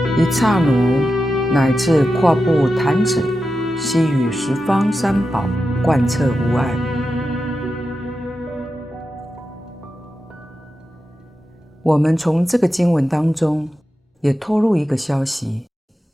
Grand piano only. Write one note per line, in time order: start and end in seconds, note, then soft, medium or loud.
0.00 5.05 B1 soft
0.00 0.24 B2 soft
0.05 0.54 G3 soft
0.36 0.85 B3 soft
0.67 1.17 E4 soft
0.99 1.50 B3 soft
1.30 1.83 G3 soft
1.64 2.17 B2 soft
1.98 2.53 G3 soft
2.32 2.90 B2 soft
2.68 3.27 G3 soft
3.05 3.67 B3 soft
3.43 4.08 E4 soft
3.83 4.52 B3 soft
4.26 4.93 G3 soft
4.68 5.09 B2 soft
5.09 8.62 B1 soft
5.41 8.94 F#2 soft
5.76 9.29 B2 soft
6.10 9.64 D3 soft
6.46 9.99 F#3 soft
6.83 10.36 B3 soft
7.21 10.75 D4 soft
7.62 11.16 F#4 soft
8.04 11.57 B4 soft
8.47 12.00 D5 soft
8.91 12.45 F#5 soft
9.38 12.90 B5 soft
9.83 12.90 D6 soft
10.30 12.90 F#6 soft